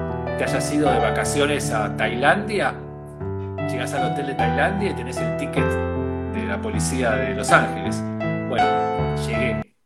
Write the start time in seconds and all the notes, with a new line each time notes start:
Already playing: E2 G4 B4 E5
0.09 B2
0.27 D5
0.46 D3 E5
0.86 D2 A4 D5 F#5
0.92 G5
0.99 A4 D5 F#5
1.25 A2
1.63 D3
2.02 F#3
3.20 G2
3.58 D3 E5
3.98 E3 F#5
4.39 E2 B4 G5
4.78 B2
5.17 E3 E5
5.57 F2 G4 A4 C5
5.96 C3
6.34 A3
6.73 E2
7.10 C3 E5
7.48 E3 G5
7.85 A2
8.20 E3 E5
8.58 C4 A4 F#5
8.98 D2
9.33 A2 E5